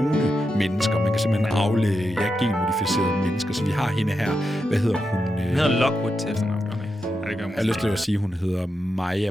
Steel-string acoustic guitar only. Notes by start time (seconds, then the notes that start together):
Already playing: D3
0.13 D3 A3 D4 F#4
0.48 D4 F#4
0.82 A2
1.51 G#2
2.20 G2
2.88 D3 G3 B3 G4
3.22 B3 G4
3.57 D3
4.25 D3 G3 B3 G4
4.60 B3 G4
4.96 A2
5.64 E3 A3 C#4 E4
6.34 G#2
7.03 F#2
7.72 E2